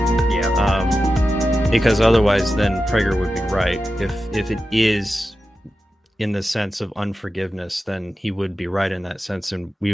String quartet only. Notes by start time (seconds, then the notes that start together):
Already playing: C#3 F3 A#3 F4 A#4
0.68 C3 G3 D#4 G4
2.63 C#3 F3 F4 A#4
4.58 C3 G3 D#4 G4
5.56 A#2 D#3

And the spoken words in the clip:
yeah Um, because otherwise, then Prager would be right. If if it is in the sense of unforgiveness, then he would be right in that sense, and we